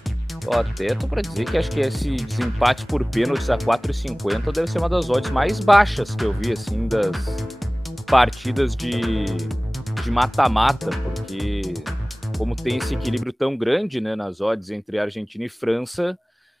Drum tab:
HH |x-oxx-oxx-oxx-ox|x-oxx-oxx-oxo-ox|x-oxx-oxx-oxx-ox|x-oxx-oxx-oxo-ox|
CP |----x-------x---|----x-------x---|----x-------x---|----x-------x---|
BD |o---o---o---o---|o---o---o---o---|o---o---o---o---|o---o---o---o---|

HH |x-oxx-oxx-oxx-ox|x-oxx-oxx-oxo-ox|x-oxx-oxx-oxx-ox|
CP |----x-------x---|----x-------x---|----x-------x---|
BD |o---o---o---o---|o---o---o---o---|o---o---o---o---|